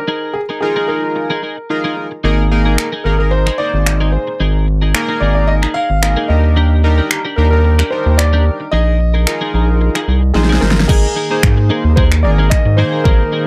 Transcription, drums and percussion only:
2.78 finger snap
3.47 finger snap
3.86 finger snap
4.95 finger snap
5.63 finger snap
6.03 finger snap
7.11 finger snap
7.79 finger snap
8.19 finger snap
9.27 finger snap
9.95 finger snap
10.35 snare
10.44 snare
10.53 snare
10.62 snare
10.71 snare
10.80 snare
10.89 kick, crash
11.43 finger snap, kick
11.97 kick
12.12 finger snap
12.51 finger snap, kick
13.05 kick

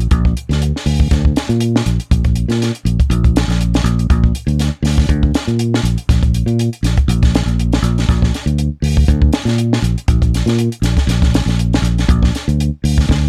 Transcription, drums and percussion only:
0.00 closed hi-hat
0.11 kick, closed hi-hat
0.25 kick
0.37 closed hi-hat
0.51 snare, closed hi-hat
0.62 closed hi-hat
0.76 snare
0.86 open hi-hat
1.00 kick
1.11 kick, snare, closed hi-hat
1.25 kick
1.36 snare, closed hi-hat
1.50 closed hi-hat
1.60 closed hi-hat
1.76 snare
1.86 closed hi-hat
2.00 closed hi-hat
2.11 kick, closed hi-hat
2.24 kick, closed hi-hat
2.35 closed hi-hat
2.50 snare, closed hi-hat
2.62 snare, closed hi-hat
2.75 closed hi-hat
2.86 closed hi-hat
3.00 kick, closed hi-hat
3.11 closed hi-hat
3.24 kick, closed hi-hat
3.36 snare, closed hi-hat
3.50 snare, closed hi-hat
3.61 closed hi-hat
3.74 snare, closed hi-hat
3.86 closed hi-hat
3.99 closed hi-hat
4.10 kick, closed hi-hat
4.24 kick
4.35 closed hi-hat
4.48 closed hi-hat
4.59 snare, closed hi-hat
4.85 snare, open hi-hat
4.98 kick, snare
5.09 kick, closed hi-hat
5.23 kick
5.34 snare, closed hi-hat
5.48 closed hi-hat
5.59 closed hi-hat
5.74 snare
5.85 closed hi-hat
5.98 closed hi-hat
6.09 kick, snare, closed hi-hat
6.23 kick, closed hi-hat
6.34 closed hi-hat
6.48 closed hi-hat
6.59 closed hi-hat
6.73 closed hi-hat
6.84 snare, closed hi-hat
6.97 kick, closed hi-hat
7.09 closed hi-hat
7.23 kick, snare, closed hi-hat
7.35 snare, closed hi-hat
7.48 closed hi-hat
7.59 closed hi-hat
7.73 snare, closed hi-hat
7.84 closed hi-hat
7.98 snare, closed hi-hat
8.09 kick, snare, closed hi-hat
8.22 kick, snare
8.34 snare, closed hi-hat
8.47 closed hi-hat
8.58 closed hi-hat
8.84 open hi-hat
8.97 kick
9.08 kick, closed hi-hat
9.22 kick
9.33 snare, closed hi-hat
9.47 snare, closed hi-hat
9.58 closed hi-hat
9.73 snare
9.84 closed hi-hat
9.98 closed hi-hat
10.08 kick, closed hi-hat
10.22 kick, closed hi-hat
10.34 snare, closed hi-hat
10.47 snare, closed hi-hat
10.58 closed hi-hat
10.72 closed hi-hat
10.83 snare, closed hi-hat
10.97 kick, snare, closed hi-hat
11.09 snare, closed hi-hat
11.22 kick, snare, closed hi-hat
11.34 snare, closed hi-hat
11.48 snare, closed hi-hat
11.59 closed hi-hat
11.73 snare, closed hi-hat
11.85 closed hi-hat
11.98 snare, closed hi-hat
12.09 kick, closed hi-hat
12.23 kick, snare
12.35 snare, closed hi-hat
12.49 closed hi-hat
12.60 closed hi-hat
12.85 open hi-hat
12.98 kick, snare
13.09 kick, snare

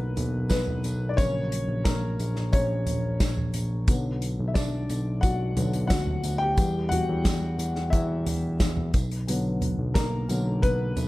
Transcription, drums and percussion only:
0.17 closed hi-hat, floor tom, tambourine
0.49 kick, snare, closed hi-hat, tambourine
0.67 floor tom
0.84 closed hi-hat, tambourine
1.18 kick, closed hi-hat, tambourine
1.52 closed hi-hat
1.85 kick, snare, closed hi-hat, tambourine
2.19 closed hi-hat, tambourine
2.36 snare
2.53 kick, closed hi-hat, tambourine
2.86 closed hi-hat, floor tom, tambourine
3.20 kick, snare, closed hi-hat, tambourine
3.37 floor tom
3.54 closed hi-hat, tambourine
3.88 kick, closed hi-hat, tambourine
4.22 closed hi-hat, tambourine
4.55 kick, snare, closed hi-hat, tambourine
4.89 closed hi-hat, tambourine
5.23 kick, closed hi-hat, tambourine
5.57 closed hi-hat, floor tom, tambourine
5.73 closed hi-hat
5.90 kick, snare, closed hi-hat, tambourine
6.07 floor tom
6.24 closed hi-hat, tambourine
6.58 kick, closed hi-hat, tambourine
6.91 closed hi-hat, floor tom
7.25 kick, snare, closed hi-hat, tambourine
7.59 closed hi-hat, tambourine
7.76 snare
7.93 kick, closed hi-hat, tambourine
8.26 closed hi-hat, floor tom, tambourine
8.60 kick, snare, closed hi-hat, tambourine
8.77 floor tom
8.94 kick, closed hi-hat, tambourine
9.11 closed hi-hat
9.28 closed hi-hat, tambourine
9.62 closed hi-hat, floor tom
9.95 kick, snare, closed hi-hat, tambourine
10.29 closed hi-hat, tambourine
10.63 kick, closed hi-hat, tambourine
10.97 closed hi-hat, floor tom, tambourine

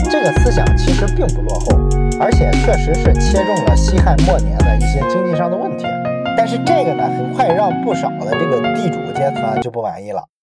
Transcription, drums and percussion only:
0.05 closed hi-hat
0.26 closed hi-hat
0.36 kick
0.46 closed hi-hat
0.57 cross-stick
0.67 kick, closed hi-hat
0.87 snare, closed hi-hat
0.98 cross-stick
1.08 closed hi-hat
1.29 closed hi-hat
1.49 closed hi-hat, open hi-hat
1.55 closed hi-hat
1.60 closed hi-hat
1.65 closed hi-hat
1.70 kick, closed hi-hat
1.91 closed hi-hat
2.12 closed hi-hat
2.23 cross-stick
2.32 kick, closed hi-hat
2.53 snare, closed hi-hat
2.64 cross-stick
2.73 closed hi-hat
2.94 closed hi-hat
3.05 kick
3.15 closed hi-hat
3.20 closed hi-hat
3.26 closed hi-hat
3.31 closed hi-hat
3.36 closed hi-hat
3.57 closed hi-hat
3.67 kick
3.77 closed hi-hat
3.88 cross-stick
3.98 kick, closed hi-hat
4.18 snare, closed hi-hat
4.30 cross-stick
4.39 closed hi-hat
4.60 kick, closed hi-hat
4.81 open hi-hat

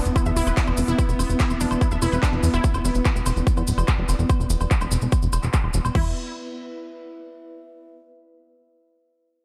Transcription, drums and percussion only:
0.05 closed hi-hat, cabasa
0.16 kick, closed hi-hat, cabasa, high woodblock
0.26 closed hi-hat, cabasa
0.36 open hi-hat, cabasa
0.47 closed hi-hat, cabasa, high woodblock
0.57 kick, clap, closed hi-hat, cabasa
0.68 closed hi-hat, high woodblock
0.77 open hi-hat, cabasa
0.88 closed hi-hat, cabasa
0.99 kick, closed hi-hat, cabasa, high woodblock
1.09 closed hi-hat, cabasa
1.19 open hi-hat, cabasa, high woodblock
1.30 closed hi-hat, cabasa
1.39 kick, clap, closed hi-hat, cabasa
1.50 cabasa, high woodblock
1.60 open hi-hat, cabasa
1.71 closed hi-hat, cabasa, high woodblock
1.81 kick, closed hi-hat, cabasa
1.91 closed hi-hat, cabasa
2.02 open hi-hat, cabasa, high woodblock
2.12 closed hi-hat, cabasa
2.23 kick, clap, closed hi-hat, cabasa, high woodblock
2.33 closed hi-hat
2.43 open hi-hat, cabasa
2.54 closed hi-hat, cabasa, high woodblock
2.64 kick, closed hi-hat, cabasa
2.74 closed hi-hat, cabasa, high woodblock
2.85 open hi-hat, cabasa
2.95 closed hi-hat, cabasa
3.05 kick, clap, closed hi-hat, cabasa, high woodblock
3.16 cabasa
3.26 open hi-hat, cabasa, high woodblock
3.36 closed hi-hat, cabasa
3.47 kick, closed hi-hat, cabasa
3.57 closed hi-hat, cabasa, high woodblock
3.67 open hi-hat, cabasa
3.78 closed hi-hat, cabasa, high woodblock
3.88 kick, clap, closed hi-hat, cabasa
3.99 closed hi-hat
4.09 open hi-hat, cabasa, high woodblock
4.19 closed hi-hat, cabasa
4.29 kick, closed hi-hat, cabasa, high woodblock
4.40 closed hi-hat, cabasa
4.50 open hi-hat, cabasa
4.61 closed hi-hat, cabasa, high woodblock
4.71 kick, clap, cabasa
4.81 cabasa, high woodblock
4.91 open hi-hat, cabasa
5.02 closed hi-hat, cabasa
5.12 kick, cabasa, high woodblock
5.22 closed hi-hat, cabasa
5.33 open hi-hat, cabasa, high woodblock
5.43 clap, closed hi-hat, cabasa
5.53 kick, clap, cabasa
5.64 closed hi-hat, high woodblock
5.74 open hi-hat, cabasa
5.85 closed hi-hat, cabasa, high woodblock
5.95 kick, crash

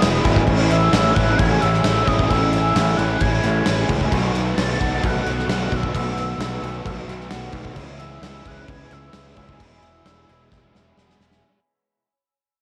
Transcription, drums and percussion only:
0.02 snare, crash
0.25 kick, crash
0.36 kick
0.47 kick, crash
0.71 crash
0.93 snare, crash
1.16 kick, crash
1.39 kick, crash
1.62 crash
1.74 snare
1.84 snare, crash
2.07 kick, crash
2.19 kick
2.30 kick, crash
2.53 crash
2.76 snare, crash
2.99 crash
3.20 kick, crash
3.44 snare, crash
3.66 snare, crash
3.89 kick, crash
4.01 kick
4.12 kick, crash
4.35 crash
4.58 snare, crash
4.81 kick, crash
5.03 kick, crash
5.26 crash
5.39 snare
5.49 snare, crash
5.72 kick, crash
5.83 kick
5.95 kick, crash
6.18 crash
6.40 snare, crash
6.63 crash
6.86 kick, crash
7.09 snare, crash
7.21 snare
7.30 snare, crash
7.52 kick, crash
7.65 kick
7.76 kick, crash
7.99 crash
8.23 snare, crash
8.46 kick, crash
8.68 kick, crash
8.91 snare, crash
9.13 snare, crash
9.36 kick, crash
9.49 kick
9.60 kick, crash
9.83 crash
10.06 snare, crash
10.29 crash
10.52 kick, snare
10.75 snare
10.98 snare
11.10 snare
11.20 snare
11.32 snare

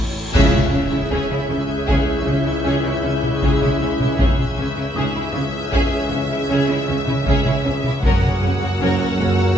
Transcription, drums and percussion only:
0.35 concert bass drum, taiko, crash
0.54 taiko mid
1.89 taiko
3.23 taiko mid
3.42 taiko
3.62 taiko mid
4.00 taiko mid
4.19 taiko
4.39 taiko mid
5.73 taiko
7.07 taiko mid
7.26 taiko
7.45 taiko mid
7.84 taiko mid
8.03 taiko
8.22 taiko mid

